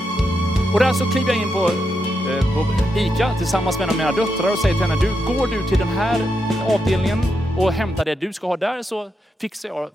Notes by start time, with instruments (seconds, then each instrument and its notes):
Already playing: fingered electric bass F#2, clean electric guitar F#2 F#3 A3 C#4, steel-string acoustic guitar F#3 A3 C#4 A4, violin section C#6
0.17 fingered electric bass E2, steel-string acoustic guitar F#3 A3 C#4 A4, kick, ride
0.54 steel-string acoustic guitar F#2 C#3 F#3 A3 C#4 A4, fingered electric bass F#2, kick, ride
0.91 steel-string acoustic guitar F#3 A3 C#4 A4, ride
1.29 steel-string acoustic guitar F#3 A3 C#4 A4, ride
1.66 steel-string acoustic guitar F#2 C#3 F#3 A3 C#4 A4, snare, ride
2.02 steel-string acoustic guitar F#3 A3 C#4 A4, ride
2.40 fingered electric bass G#1, steel-string acoustic guitar F#3 A3 C#4 A4, violin section B5, kick, ride
2.77 fingered electric bass A1, steel-string acoustic guitar A2 E3 A3 C#4 E4 A4, violin section A5, kick, ride
3.14 steel-string acoustic guitar A3 C#4 E4 A4, ride
3.51 steel-string acoustic guitar A3 C#4 E4 A4, violin section C#6, ride
3.88 steel-string acoustic guitar A2 E3 A3 C#4 E4 A4, snare, ride
4.25 steel-string acoustic guitar A3 C#4 E4 A4, ride
4.62 fingered electric bass G#1, steel-string acoustic guitar A3 C#4 E4 A4, kick, ride
4.99 fingered electric bass A1, steel-string acoustic guitar A2 E3 A3 C#4 E4 A4, kick, ride
5.36 steel-string acoustic guitar A3 C#4 E4 A4, ride
5.73 steel-string acoustic guitar A3 C#4 E4 A4, violin section A5, kick, ride
6.11 steel-string acoustic guitar A2 E3 A3 C#4 E4 A4, snare
6.48 steel-string acoustic guitar A3 C#4 E4 A4, snare
6.68 snare
6.85 fingered electric bass F#1, steel-string acoustic guitar A3 C#4 E4 A4, violin section A5, snare
7.06 snare
7.23 fingered electric bass E1, steel-string acoustic guitar E3 B3 E4 G#4, kick, closed hi-hat
7.59 steel-string acoustic guitar B3 E4 G#4, closed hi-hat
7.96 fingered electric bass E1, steel-string acoustic guitar E3 B3, clean electric guitar G#4, closed hi-hat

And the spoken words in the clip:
Och där så kliver jag in på, Eh, på ICA tillsammans med en av mina döttrar och säger till henne, du, går du till den här avdelningen och hämtar det du ska ha där så fixar jag